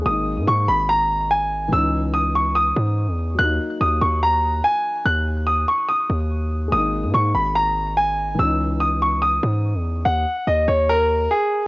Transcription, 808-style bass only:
X:1
M:4/4
L:1/16
Q:1/4=144
K:Ebphr
V:1 name="808-style bass" clef=bass
A,,,3 A,, A,,2 A,,,8- A,,,2 | D,,8- D,,2 A,,3 F,,3 | E,,2 z2 E,,2 E,,6 z4 | E,,6 z4 E,,6 |
A,,,3 A,, A,,2 A,,,8- A,,,2 | D,,8- D,,2 A,,3 F,,3 | E,,2 z2 E,,2 E,,6 z4 |]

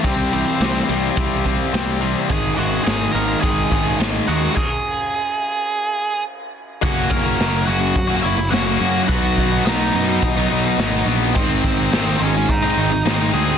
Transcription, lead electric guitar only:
X:1
M:4/4
L:1/8
Q:1/4=106
K:F#mix
V:1 name="Lead electric guitar"
[=C=c]3 z4 z | [Gg] [Ff] [Gg] [Aa] [Gg]2 z [Ff] | [Gg]6 z2 | [Ff] [Aa]2 [Ff]2 [Ee] [Ff]2 |
[Ff]2 [Dd]4- [Dd] z | [^B,^B]3 [Cc] [Dd]3 [Gg] |]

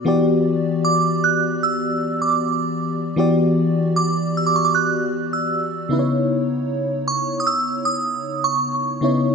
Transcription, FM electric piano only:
X:1
M:4/4
L:1/8
Q:1/4=77
K:Edor
V:1 name="FM electric piano"
[E,B,FGd]8 | [E,B,FGd]6- [E,B,FGd] [C,B,^DEBc]- | [C,B,^DEBc]6- [C,B,DEBc] [C,B,DEc] |]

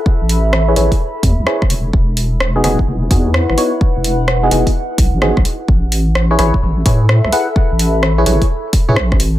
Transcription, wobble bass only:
X:1
M:4/4
L:1/16
Q:"Swing 16ths" 1/4=128
K:Alyd
V:1 name="Wobble bass" clef=bass
z A,,,4- A,,, A,,, z3 E,, C,, z2 E,,,2 | E,,,6 E,,, z E,,,2 E,,3 G,,, z2 | z E,,,4- E,,, E,,, z3 B,,, G,,,2 B,,, z2 | A,,,6 A,,, z A,,,2 A,,3 C,, z2 |
z A,,,4- A,,, A,,, z4 A,, A,,,4 |]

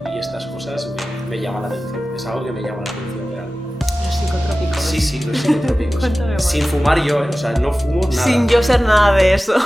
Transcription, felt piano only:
X:1
M:4/4
L:1/8
Q:1/4=128
K:Dm
V:1 name="Felt piano"
e3 d4 c | B3 c3 z2 | f3 e4 d | c3 d4 d |
e3 d4 c |]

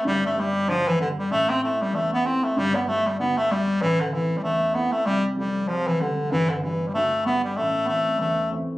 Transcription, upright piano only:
X:1
M:4/4
L:1/8
Q:"Swing" 1/4=192
K:Am
V:1 name="Upright piano" clef=bass
[G,,,G,,]2 [G,B,D]2 D,,2 [G,B,D]2 | [A,,,A,,]2 [A,CE]2 E,,2 [A,CE]2 | [G,,,G,,]2 [G,B,D]2 D,,2 [G,B,D]2 | [A,,,A,,]2 [A,CE]2 E,,2 [A,CE]2 |
[F,,,F,,]2 [F,G,A,]2 C,,2 [F,G,A,]2 | [G,,,G,,]2 [D,G,B,]2 D,,2 [D,G,B,]2 | [A,,,A,,]2 [E,A,C]2 E,,2 [E,A,C]2 |]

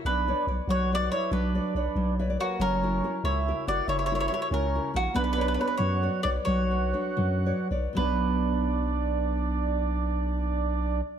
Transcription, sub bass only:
X:1
M:6/8
L:1/8
Q:3/8=93
K:Bm
V:1 name="Sub bass" clef=bass
B,,,2 B,,, B,,,3 | B,,,2 B,,, B,,,3 | F,,,3 C,,2 F,,, | F,,,3 C,,2 ^A,,, |
B,,,3 F,,2 B,,, | B,,,3 F,,2 B,,, | B,,,6- | B,,,6 |]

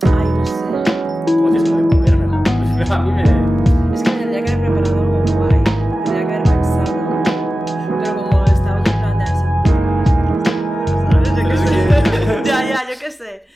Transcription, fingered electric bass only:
X:1
M:4/4
L:1/16
Q:"Swing 16ths" 1/4=75
K:Elyd
V:1 name="Fingered electric bass" clef=bass
E,,,2 z8 F,,,2 G,,,2 =F,,,2 | F,,,2 E,,, z3 F,,,4- F,,, G,,,2 z3 | E,,,2 z8 F,,,2 G,,,2 =F,,,2 | F,,,2 E,,, z3 F,,,4- F,,, G,,,2 z3 |]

